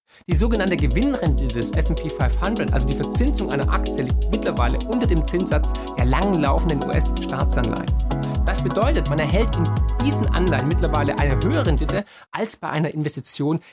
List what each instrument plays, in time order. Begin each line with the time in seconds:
0.31 string machine B4 E5 C#6, kick, closed hi-hat
0.43 closed hi-hat
0.55 tine electric piano G#3 B3 C#4 E4, clean electric guitar E4 B4 C#5, closed hi-hat
0.67 tine electric piano G#3 B3 C#4 E4, closed hi-hat
0.78 muted clean electric guitar stroke, kick, closed hi-hat
0.90 clean electric guitar E4 B4 C#5, closed hi-hat
1.02 closed hi-hat
1.14 clean electric guitar E4 B4 C#5, closed hi-hat
1.26 tine electric piano G#3 B3 C#4 F#4, kick, closed hi-hat
1.38 closed hi-hat
1.50 closed hi-hat
1.62 tine electric piano G#3 B3 C#4 D#4, closed hi-hat
1.73 kick, closed hi-hat
1.85 clean electric guitar E4 B4 C#5, closed hi-hat
1.96 clean electric guitar F#4 G#4 B4, string machine G#4 F#5, closed hi-hat
2.09 closed hi-hat
2.21 kick, closed hi-hat
2.33 closed hi-hat
2.44 tine electric piano G#3 B3 D#4 F#4, clean electric guitar F#4 G#4 A#4, closed hi-hat
2.56 tine electric piano G#3 B3 D#4 F#4, closed hi-hat
2.67 muted clean electric guitar stroke, kick, closed hi-hat
2.80 clean electric guitar F#4 G#4 C#5, closed hi-hat
2.91 closed hi-hat
3.03 clean electric guitar F#4 G#4 B4, closed hi-hat
3.15 kick, closed hi-hat
3.27 closed hi-hat
3.38 tine electric piano G#3 B3 D#4 F#4, closed hi-hat
3.51 tine electric piano G#3 B3 D#4 G#4, closed hi-hat
3.62 kick, closed hi-hat
3.74 clean electric guitar F#4 G#4 C#5, closed hi-hat
3.86 tine electric piano G#3 B3 D#4 F#4, closed hi-hat
3.98 closed hi-hat
4.09 string machine B3 E5 C#6, kick, closed hi-hat
4.22 closed hi-hat
4.33 tine electric piano G#3 B3 C#4 E4, clean electric guitar C#4 E4 B4, closed hi-hat
4.45 tine electric piano G#3 B3 C#4 E4, closed hi-hat
4.57 muted clean electric guitar stroke, kick, closed hi-hat
4.68 clean electric guitar C#4 E4 A#4, closed hi-hat
4.80 closed hi-hat
4.92 clean electric guitar C#4 E4 B4, closed hi-hat
5.04 tine electric piano G#3 B3 C#4 F#4, kick, closed hi-hat
5.16 closed hi-hat
5.28 closed hi-hat
5.40 tine electric piano G#3 B3 C#4 D#4, closed hi-hat
5.51 kick, closed hi-hat
5.63 clean electric guitar C#4 E4 F#4, closed hi-hat
5.75 closed hi-hat
5.87 closed hi-hat
5.98 string machine F#5 E6, kick, closed hi-hat
6.11 closed hi-hat
6.22 tine electric piano F#3 B3 C#4 E4, clean electric guitar E4 F#4 B4, closed hi-hat
6.34 tine electric piano F#3 B3 C#4 E4, closed hi-hat
6.46 muted clean electric guitar stroke, kick, closed hi-hat
6.57 clean electric guitar E4 F#4 A#4, closed hi-hat
6.69 closed hi-hat
6.81 clean electric guitar E4 F#4 B4, closed hi-hat
6.93 kick, closed hi-hat
7.05 closed hi-hat
7.16 tine electric piano F#3 B3 C#4 E4, closed hi-hat
7.29 tine electric piano F#3 B3 C#4 F#4, closed hi-hat
7.40 kick, closed hi-hat
7.52 clean electric guitar E4 F#4 B4, closed hi-hat
7.63 tine electric piano F#3 B3 C#4 E4, closed hi-hat
7.76 closed hi-hat
7.87 slap bass C#2, string machine E5 C#6, kick, closed hi-hat
8.00 closed hi-hat
8.11 slap bass C#3, tine electric piano G#3 B3 C#4 E4, clean electric guitar C#4 E4 B4, closed hi-hat
8.23 tine electric piano G#3 B3 C#4 E4, closed hi-hat
8.35 slap bass C#2, muted clean electric guitar stroke, kick, closed hi-hat
8.47 clean electric guitar C#4 E4 B4, closed hi-hat
8.58 slap bass C#3, closed hi-hat
8.70 clean electric guitar C#4 E4 B4, closed hi-hat
8.82 slap bass C#2, tine electric piano G#3 B3 C#4 F#4, kick, closed hi-hat
8.94 muted slap bass stroke, closed hi-hat
9.06 slap bass C#3, closed hi-hat
9.17 tine electric piano G#3 B3 C#4 D#4, muted slap bass stroke, closed hi-hat
9.29 slap bass C#2, kick, closed hi-hat
9.41 clean electric guitar C#4 E4 C#5, closed hi-hat
9.52 slap bass G#2, clean electric guitar B3 F#4 G#4, string machine G#4 F#5 B5, closed hi-hat
9.65 closed hi-hat
9.77 slap bass G#1, kick, closed hi-hat
9.89 muted slap bass stroke, closed hi-hat
10.00 slap bass G#2, tine electric piano G#3 B3 D#4 F#4, clean electric guitar B3 F#4 G#4, closed hi-hat
10.11 tine electric piano G#3 B3 D#4 F#4, closed hi-hat
10.23 slap bass G#1, muted clean electric guitar stroke, kick, closed hi-hat
10.35 clean electric guitar B3 F#4 G#4, closed hi-hat
10.47 slap bass G#2, closed hi-hat
10.59 clean electric guitar B3 F#4 G#4, closed hi-hat
10.71 slap bass G#1, kick, closed hi-hat
10.83 muted slap bass stroke, closed hi-hat
10.94 slap bass G#2, tine electric piano G#3 B3 D#4 F#4, closed hi-hat
11.06 tine electric piano G#3 B3 D#4 G#4, muted slap bass stroke, closed hi-hat
11.18 slap bass G#1, kick, closed hi-hat
11.30 clean electric guitar B3 F#4 G#4, closed hi-hat
11.41 slap bass G#2, tine electric piano G#3 B3 D#4 F#4, closed hi-hat
11.54 closed hi-hat
11.65 slap bass C#2, string machine B3 E5 C#6, kick, closed hi-hat
11.77 closed hi-hat
11.89 slap bass C#3, tine electric piano G#3 B3 C#4 E4, clean electric guitar C#4 E4 B4, closed hi-hat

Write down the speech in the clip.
Die sogenannte Gewinnrendite des S&P 500, also die Verzinsung einer Aktie, liegt mittlerweile unter dem Zinssatz der langlaufenden US-Staatsanleihen. Das bedeutet, man erhält in diesen Anleihen mittlerweile eine höhere Rendite als bei einer Investition